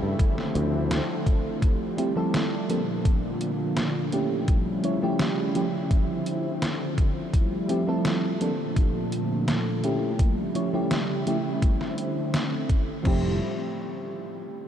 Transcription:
Already playing: C#3 F3 G3 A3 E4
0.03 G2
0.19 D3 F3 C4, kick, closed hi-hat
0.38 snare
0.55 D2, closed hi-hat
0.91 snare, closed hi-hat
1.26 kick, closed hi-hat
1.62 G3, kick, closed hi-hat
1.97 F3 A3 C4 E4 G4, closed hi-hat
2.16 F3 A3 C4 E4 A4
2.34 snare, closed hi-hat
2.69 A#2 D3 F3 A#3 C4 D4 A4, closed hi-hat
3.05 kick, closed hi-hat
3.41 closed hi-hat
3.77 snare, closed hi-hat
4.12 F3 A3 C#4 E4 G4, closed hi-hat
4.48 C#3 F3 G3 E4, kick, closed hi-hat
4.83 F3 A3 C#4 E4 C#5, closed hi-hat
5.02 F3 A3 C#4 E4 G4
5.19 snare, closed hi-hat
5.55 F3 A3 C#4 E4 G4, closed hi-hat
5.91 D3 C4, kick, closed hi-hat
6.26 closed hi-hat
6.62 snare, closed hi-hat
6.98 kick, closed hi-hat
7.33 G3 A3 E4, kick, closed hi-hat
7.69 F3 A3 C4 E4 G4, closed hi-hat
7.87 F3 A3 C4 E4 A4
8.05 snare, closed hi-hat
8.41 A#2 D3 F3 A#3 C4 D4 A4, closed hi-hat
8.76 kick, closed hi-hat
9.12 closed hi-hat
9.48 snare, closed hi-hat
9.83 F3 A3 C#4 E4 G4, closed hi-hat
10.19 C#3 G3 E4, kick, closed hi-hat
10.55 F3 A3 C#4 E4 C#5, closed hi-hat
10.73 F3 A3 C#4 E4 G4
10.91 snare, closed hi-hat
11.26 F3 A3 C#4 E4 G4, closed hi-hat
11.62 D3 C4, kick, closed hi-hat
11.81 snare
11.98 closed hi-hat
12.34 snare, closed hi-hat
12.69 kick, closed hi-hat
13.03 F1 A2 F3 G3 A3 C4 E4, kick, crash
13.07 G4

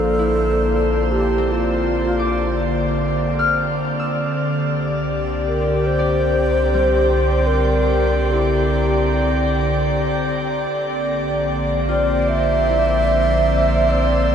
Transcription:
Already playing: A#1 D3 F3 A#3 C4 D4 F4 A4 C5 D5 G5
0.19 E4
1.12 G4
1.38 C4
1.51 F4
2.19 D6
3.39 F6
4.00 E6
4.31 C2 C4
4.45 G4
5.01 G5
5.48 A#4
5.86 C5
5.99 D5
6.74 G3
7.47 A#4
8.32 E4 G4
10.71 A#1 A#3
11.19 C5
11.89 F4 D5
12.29 E5
12.68 E4
12.81 E5
13.88 C4 D5
14.02 G5

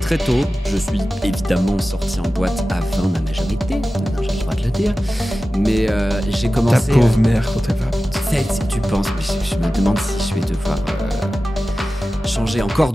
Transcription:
Already playing: reverse cymbal
0.09 closed hi-hat
0.20 F1 G3, open hi-hat
0.31 G1, closed hi-hat
0.42 G3, kick, closed hi-hat
0.54 closed hi-hat
0.65 G1 G3, open hi-hat
0.77 G1, closed hi-hat
0.88 G3, kick, closed hi-hat
0.99 A3, closed hi-hat
1.11 G2 A#3, open hi-hat
1.22 G1 G3, closed hi-hat
1.33 G3, kick, closed hi-hat
1.45 G4, closed hi-hat
1.56 G2 G3, open hi-hat
1.68 D1, closed hi-hat
1.79 G3, kick, closed hi-hat
1.90 closed hi-hat
2.02 G1 G3, open hi-hat
2.13 G1, closed hi-hat
2.24 G3, kick, closed hi-hat
2.36 A3, closed hi-hat
2.47 G1 A#3, open hi-hat
2.58 G1 G3, closed hi-hat
2.70 G3, kick, closed hi-hat
2.81 G4, closed hi-hat
2.92 G1 G3, open hi-hat
3.04 G2, open hi-hat
3.15 G3, kick, closed hi-hat
3.27 closed hi-hat
3.38 G1 G3, open hi-hat
3.49 G1, closed hi-hat
3.61 G3, kick, closed hi-hat
3.72 A3, closed hi-hat
3.83 G1 A#3, open hi-hat
3.95 G2 G3, closed hi-hat
4.06 G3, kick, closed hi-hat
4.18 G4, closed hi-hat
4.29 G1 G3, open hi-hat
4.40 G1, closed hi-hat
4.52 G3, kick, closed hi-hat
4.63 closed hi-hat
4.74 G2 G3, open hi-hat
4.86 G1, closed hi-hat
4.97 G3, kick, closed hi-hat
5.08 A3, closed hi-hat
5.20 G2 A#3, open hi-hat
5.31 D1 G3, closed hi-hat
5.42 G3, kick, closed hi-hat
5.54 G4, closed hi-hat
5.65 G1 G3, open hi-hat
5.77 G1, closed hi-hat
5.88 G3, kick, closed hi-hat
5.99 closed hi-hat
6.11 G1 G3, open hi-hat
6.22 G1, closed hi-hat
6.33 G3, kick, closed hi-hat
6.45 A3, closed hi-hat
6.56 G1 A#3, open hi-hat
6.68 G2 G3, open hi-hat
6.79 G3, kick, closed hi-hat
6.90 G4, closed hi-hat
7.02 G1 G3, open hi-hat
7.13 G1, closed hi-hat
7.24 G3, kick, closed hi-hat
7.36 closed hi-hat
7.47 G1 G3, open hi-hat
7.58 G1, closed hi-hat
7.70 G3, kick, closed hi-hat
7.81 closed hi-hat
7.92 G1 G3, open hi-hat
8.04 G1, closed hi-hat
8.15 G3, kick, clap, closed hi-hat
8.27 A3, closed hi-hat
8.38 G2 A#3, open hi-hat
8.49 G1 G3, closed hi-hat
8.61 G3, kick, closed hi-hat
8.72 G4, closed hi-hat
8.83 G2 G3, open hi-hat
8.95 D1, closed hi-hat
9.06 G3, kick, clap, closed hi-hat
9.18 closed hi-hat
9.29 G1 G3, open hi-hat
9.40 G1, closed hi-hat
9.52 G3, kick, closed hi-hat
9.63 A3, clap, closed hi-hat
9.74 G1 A#3, open hi-hat
9.86 G1 G3, closed hi-hat
9.97 G3, kick, clap, closed hi-hat
10.09 G4, closed hi-hat
10.20 G1 G3, open hi-hat
10.31 G2, open hi-hat
10.43 G3, kick, closed hi-hat
10.54 closed hi-hat
10.65 G1 G3, open hi-hat
10.77 G1, closed hi-hat
10.88 G3, kick, clap, closed hi-hat
10.99 A3, closed hi-hat
11.11 G1 A#3, open hi-hat
11.22 G2 G3, closed hi-hat
11.33 G3, kick, closed hi-hat
11.45 G4, closed hi-hat
11.56 G1 G3, open hi-hat
11.68 G1, closed hi-hat
11.79 G3, kick, clap, closed hi-hat
11.90 closed hi-hat
12.02 G2 G3, open hi-hat
12.13 G1, closed hi-hat
12.24 G3, kick, closed hi-hat
12.36 A3, closed hi-hat
12.47 G2 A#3, open hi-hat
12.58 D1 G3, closed hi-hat
12.70 G3, kick, clap, closed hi-hat
12.81 G4, closed hi-hat

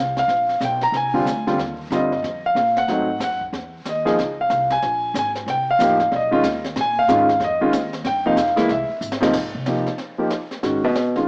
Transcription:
Already playing: C2 F5
0.17 F5, snare
0.28 A#1, brush sweep, snare
0.49 snare
0.61 B1, snare, hi-hat pedal
0.65 G5
0.81 A#5, snare
0.92 C2, brush sweep, snare
0.97 G#5
1.14 D3 G3 C4 F4
1.25 D2, snare, hi-hat pedal
1.47 D3 G3 C4 F4, snare
1.58 D#2, brush sweep, snare
1.90 G2 D3 G3 C4 F4 D#5, snare, hi-hat pedal
2.12 snare
2.22 F2, brush sweep, snare
2.46 F5
2.55 A#2, snare, hi-hat pedal
2.76 F#5, snare
2.88 G#2 F#3 A3 C4 D#4, brush sweep, snare
3.20 F#2, snare, hi-hat pedal
3.24 F#5
3.41 kick
3.52 E2, brush sweep, snare
3.85 D#2 D#5, snare, hi-hat pedal
4.05 F3 A#3 D#4 G#4, snare
4.17 C#2, brush sweep, snare
4.41 F5
4.50 C2, snare, hi-hat pedal
4.70 G#5, snare
4.82 A#1, brush sweep, snare
5.14 G#1, snare, hi-hat pedal
5.19 G#5
5.35 snare
5.46 C2 G5, brush sweep, snare
5.71 F5
5.79 A1 F3 A#3 D#4 G4, snare, hi-hat pedal
6.00 snare
6.12 B1 D5, brush sweep, snare
6.16 D#5
6.31 D#3 G#3 C#4 F4
6.43 D#2, snare, hi-hat pedal
6.64 snare
6.76 A#2, brush sweep, snare
6.81 G#5
6.99 F5
7.08 G#2 D#3 G#3 C#4 F4, snare, hi-hat pedal
7.29 snare
7.40 F2, brush sweep, snare
7.44 D#5
7.61 D#3 G#3 C#4 F4
7.72 D#2, snare, hi-hat pedal
7.93 snare
8.04 G2 G5, brush sweep, snare
8.26 C3 F3 A#3 D#4 F5
8.36 F2, snare, hi-hat pedal
8.48 snare
8.56 E3 G#3 A#3 E4, snare
8.68 C2 E5, brush sweep, snare
8.89 muted upright bass stroke
9.01 G#1, hi-hat pedal
9.12 snare
9.20 C3 F3 A#3 D#4, snare
9.33 G#2, brush sweep, kick, snare, crash
9.55 C3
9.66 F3 A#3 D#4 G4, snare
9.86 snare
9.98 brush sweep, snare
10.18 F3 A#3 D#4 G4
10.30 snare
10.51 snare
10.63 G#2 D#3 G#3 C#4 F#4, brush sweep, snare
10.84 B2
10.95 snare
11.15 D#3 G#3 C#4 F4, snare

